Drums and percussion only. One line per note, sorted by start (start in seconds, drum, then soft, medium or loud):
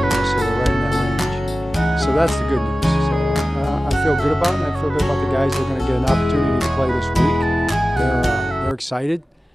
0.12 clap loud
0.39 tambourine medium
0.66 kick loud
0.93 tambourine medium
1.20 clap loud
1.48 tambourine medium
1.74 kick loud
2.29 clap loud
2.83 kick loud
3.37 clap medium
3.91 kick loud
4.46 clap loud
5.00 kick loud
5.53 clap medium
6.08 kick loud
6.62 clap loud
7.16 kick loud
7.70 clap loud
8.24 kick loud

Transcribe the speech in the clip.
You know, so they're right in that range. So that's the good news. So uh, I, I, feel good about it, and I feel good about the guys who are going to get an opportunity to play this week. They're uh, they're excited.